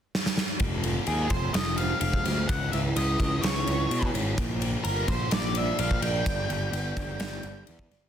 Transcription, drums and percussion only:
0.15 snare
0.26 snare
0.37 snare
0.60 kick, ride
0.84 ride
1.07 ride
1.30 kick, ride
1.54 snare, ride
1.78 ride
2.01 ride
2.13 kick
2.25 snare, ride
2.49 kick, ride
2.73 ride
2.96 ride
3.20 kick, ride
3.43 snare, ride
3.67 ride
3.91 ride
4.02 kick
4.15 ride
4.38 kick, ride
4.62 ride
4.85 ride
5.08 kick, ride
5.31 snare, ride
5.55 ride
5.79 ride
5.91 kick
6.02 ride
6.26 kick, ride
6.50 ride
6.73 ride
6.97 kick, ride
7.20 snare, ride
7.43 ride
7.67 ride
7.79 kick
7.91 snare, ride

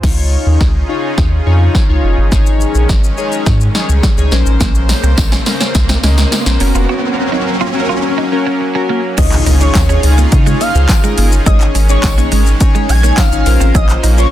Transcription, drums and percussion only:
0.03 kick, snare, crash
0.61 kick, snare
1.18 kick, snare
1.75 kick, snare
2.32 kick, snare, shaker
2.46 shaker
2.61 shaker
2.75 shaker
2.89 kick, snare, shaker
3.04 shaker
3.18 shaker
3.32 shaker
3.46 kick, snare, shaker
3.61 shaker
3.75 snare, shaker
3.89 shaker
4.03 kick, snare, shaker
4.18 shaker
4.32 snare, shaker
4.46 shaker
4.61 kick, snare, closed hi-hat, shaker
4.75 shaker
4.89 snare, open hi-hat, shaker
5.03 shaker
5.18 kick, snare, closed hi-hat, tambourine, shaker
5.32 snare, shaker
5.46 snare, open hi-hat, shaker
5.61 snare, shaker
5.75 kick, snare, closed hi-hat, shaker
5.89 snare, shaker
6.03 snare, open hi-hat, shaker
6.18 snare, shaker
6.32 snare, closed hi-hat, tambourine, shaker
6.46 snare, shaker
6.60 open hi-hat, shaker
6.75 shaker
9.18 kick, closed hi-hat, crash, shaker
9.32 clap, shaker
9.46 open hi-hat, shaker
9.61 shaker
9.75 kick, snare, clap, closed hi-hat, tambourine, shaker
9.90 shaker
10.03 open hi-hat, shaker
10.18 shaker
10.32 kick, closed hi-hat, shaker
10.46 shaker
10.61 open hi-hat, shaker
10.75 shaker
10.89 kick, snare, clap, closed hi-hat, tambourine, shaker
11.04 shaker
11.18 open hi-hat, shaker
11.32 shaker
11.46 kick, closed hi-hat, shaker
11.61 clap, shaker
11.75 open hi-hat, shaker
11.89 shaker
12.03 kick, snare, clap, closed hi-hat, tambourine, shaker
12.18 shaker
12.32 open hi-hat, shaker
12.46 shaker
12.61 kick, closed hi-hat, shaker
12.75 shaker
12.89 open hi-hat, shaker
13.04 shaker
13.18 kick, snare, clap, closed hi-hat, tambourine, shaker
13.32 shaker
13.46 open hi-hat, shaker
13.61 shaker
13.75 kick, closed hi-hat, shaker
13.89 clap, shaker
14.04 open hi-hat, shaker
14.18 shaker

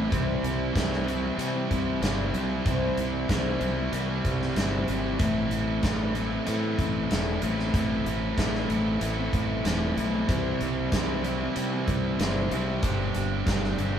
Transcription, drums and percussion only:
0.12 kick, closed hi-hat
0.44 closed hi-hat
0.76 kick, snare, closed hi-hat
0.93 snare
1.08 closed hi-hat
1.39 closed hi-hat
1.71 kick, closed hi-hat
2.03 snare, closed hi-hat
2.34 closed hi-hat
2.66 kick, closed hi-hat
2.98 closed hi-hat
3.29 kick, snare, closed hi-hat
3.61 closed hi-hat
3.93 closed hi-hat
4.25 kick, closed hi-hat
4.42 snare
4.56 snare, closed hi-hat
4.88 closed hi-hat
5.19 kick, closed hi-hat
5.51 closed hi-hat
5.83 kick, snare, closed hi-hat
6.15 closed hi-hat
6.47 closed hi-hat
6.79 kick, closed hi-hat
7.11 snare, closed hi-hat
7.42 closed hi-hat
7.59 snare
7.74 kick, closed hi-hat
8.06 closed hi-hat
8.38 kick, snare, closed hi-hat
8.55 snare
8.70 closed hi-hat
9.01 closed hi-hat
9.33 kick, closed hi-hat
9.65 snare, closed hi-hat
9.98 closed hi-hat
10.29 kick, closed hi-hat
10.61 closed hi-hat
10.92 kick, snare, closed hi-hat
11.24 closed hi-hat
11.56 closed hi-hat
11.88 kick, closed hi-hat
12.20 snare, closed hi-hat
12.52 closed hi-hat
12.83 kick, closed hi-hat
13.15 closed hi-hat
13.47 kick, snare, closed hi-hat
13.64 snare
13.79 closed hi-hat

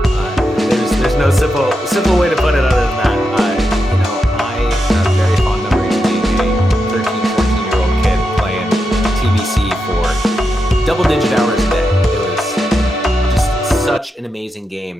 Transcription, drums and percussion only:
0.04 kick, ride, darbuka tek
0.24 darbuka tek
0.37 kick, ride, darbuka tek
0.57 snare, darbuka tek
0.71 snare, ride, darbuka tek
0.90 snare, darbuka tek
1.04 ride, darbuka tek
1.24 darbuka tek
1.38 kick, ride, darbuka tek
1.56 ride, darbuka tek
1.71 ride, darbuka tek
1.91 snare, darbuka tek
2.04 snare, ride, darbuka tek
2.24 darbuka tek
2.37 ride, darbuka tek
2.58 darbuka tek
2.71 kick, ride, darbuka tek
2.93 darbuka tek
3.05 kick, ride, darbuka tek
3.26 darbuka tek
3.37 snare, ride, darbuka tek
3.58 snare, darbuka tek
3.71 snare, ride, darbuka tek
3.91 darbuka tek
4.04 ride, darbuka tek
4.23 kick, darbuka tek
4.39 ride, darbuka tek
4.58 darbuka tek
4.71 open hi-hat, darbuka tek
4.90 snare, darbuka tek
5.04 ride, darbuka tek
5.24 darbuka tek
5.36 kick, ride, darbuka tek
5.58 darbuka tek
5.71 kick, ride, darbuka tek
5.90 snare, darbuka tek
6.04 snare, ride, darbuka tek
6.24 snare, darbuka tek
6.37 ride, darbuka tek
6.59 darbuka tek
6.70 kick, ride, darbuka tek
6.89 ride, darbuka tek
7.04 ride, darbuka tek
7.24 snare, darbuka tek
7.38 snare, ride, darbuka tek
7.58 darbuka tek
7.71 ride, darbuka tek
7.92 darbuka tek
8.03 kick, ride, darbuka tek
8.25 darbuka tek
8.38 kick, ride, darbuka tek
8.58 darbuka tek
8.71 snare, ride, darbuka tek
8.91 snare, darbuka tek
9.04 snare, ride, darbuka tek
9.25 darbuka tek
9.37 ride, darbuka tek
9.57 kick, darbuka tek
9.71 ride, darbuka tek
9.91 darbuka tek
10.04 open hi-hat, darbuka tek
10.24 snare, darbuka tek
10.38 ride, darbuka tek
10.57 darbuka tek
10.71 kick, ride, darbuka tek
10.91 darbuka tek
11.04 kick, ride, darbuka tek
11.23 snare, darbuka tek
11.37 snare, ride, darbuka tek
11.57 snare, darbuka tek
11.71 ride, darbuka tek
11.90 darbuka tek
12.04 kick, ride, darbuka tek
12.23 ride, darbuka tek
12.37 ride, darbuka tek
12.57 snare, darbuka tek
12.71 snare, ride, darbuka tek
12.90 darbuka tek
13.04 ride, darbuka tek
13.24 darbuka tek
13.37 kick, ride, darbuka tek
13.57 darbuka tek
13.70 kick, ride, darbuka tek
13.90 darbuka tek

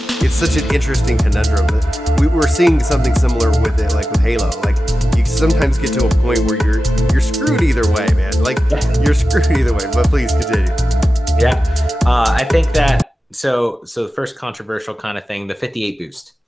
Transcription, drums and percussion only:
0.09 snare
0.21 kick, closed hi-hat, crash, shaker
0.45 open hi-hat, shaker
0.58 closed hi-hat, shaker
0.70 kick, cross-stick, closed hi-hat, shaker
0.83 closed hi-hat
0.94 mid tom, open hi-hat, shaker
1.07 closed hi-hat, mid tom, shaker
1.19 kick, closed hi-hat, shaker
1.32 closed hi-hat, mid tom, shaker
1.44 open hi-hat, shaker
1.57 closed hi-hat, shaker
1.69 kick, cross-stick, closed hi-hat, shaker
1.82 closed hi-hat, shaker
1.93 open hi-hat, shaker
2.06 closed hi-hat, shaker
2.18 kick, closed hi-hat, shaker
2.42 open hi-hat, shaker
2.55 closed hi-hat, shaker
2.67 kick, cross-stick, closed hi-hat, shaker
2.80 closed hi-hat
2.91 mid tom, open hi-hat, shaker
3.04 closed hi-hat, shaker
3.16 kick, closed hi-hat, shaker
3.29 closed hi-hat, shaker
3.40 open hi-hat, shaker
3.53 closed hi-hat, mid tom, shaker
3.65 kick, cross-stick, closed hi-hat, shaker
3.78 closed hi-hat, shaker
3.90 open hi-hat, shaker
4.03 closed hi-hat, shaker
4.14 kick, closed hi-hat, shaker
4.39 open hi-hat, shaker
4.52 closed hi-hat, shaker
4.63 kick, cross-stick, closed hi-hat, shaker
4.76 closed hi-hat
4.88 mid tom, open hi-hat, shaker
5.01 closed hi-hat, mid tom, shaker
5.12 kick, closed hi-hat, shaker
5.25 closed hi-hat, mid tom, shaker
5.37 open hi-hat, shaker
5.50 closed hi-hat, shaker
5.62 kick, cross-stick, closed hi-hat, shaker
5.75 closed hi-hat, shaker
5.86 open hi-hat, shaker
5.99 closed hi-hat, shaker
6.11 kick, closed hi-hat, shaker
6.36 open hi-hat, shaker
6.49 closed hi-hat, shaker
6.60 kick, cross-stick, closed hi-hat, shaker
6.73 closed hi-hat
6.85 mid tom, open hi-hat, shaker
6.98 closed hi-hat, mid tom, shaker
7.09 kick, closed hi-hat, shaker
7.22 closed hi-hat, shaker
7.34 open hi-hat, shaker
7.47 closed hi-hat, mid tom, shaker
7.58 kick, cross-stick, closed hi-hat, shaker
7.72 closed hi-hat, shaker
7.83 open hi-hat, shaker
7.96 closed hi-hat, shaker
8.08 kick, closed hi-hat, shaker
8.32 open hi-hat, shaker
8.45 closed hi-hat, shaker
8.57 kick, cross-stick, closed hi-hat, shaker
8.70 closed hi-hat
8.81 mid tom, open hi-hat, shaker
8.94 closed hi-hat, mid tom, shaker
9.06 kick, closed hi-hat, shaker
9.19 closed hi-hat, mid tom, shaker
9.31 open hi-hat, shaker
9.44 closed hi-hat, shaker
9.55 kick, cross-stick, closed hi-hat, shaker
9.68 closed hi-hat, shaker
9.79 open hi-hat, shaker
9.93 closed hi-hat, shaker
10.04 kick, closed hi-hat, shaker
10.29 open hi-hat, shaker
10.42 closed hi-hat, shaker
10.53 kick, cross-stick, closed hi-hat, shaker
10.66 closed hi-hat
10.78 mid tom, open hi-hat, shaker
10.91 closed hi-hat, shaker
11.03 kick, closed hi-hat, shaker
11.16 closed hi-hat, shaker
11.27 open hi-hat, shaker
11.40 closed hi-hat, mid tom, shaker
11.52 kick, cross-stick, closed hi-hat, shaker
11.65 closed hi-hat, shaker
11.76 open hi-hat, shaker
11.89 closed hi-hat, shaker
12.01 kick, closed hi-hat, shaker
12.26 open hi-hat, shaker
12.38 closed hi-hat, shaker
12.50 kick, cross-stick, closed hi-hat, shaker
12.63 closed hi-hat
12.75 mid tom, open hi-hat, shaker
12.88 closed hi-hat, mid tom, shaker

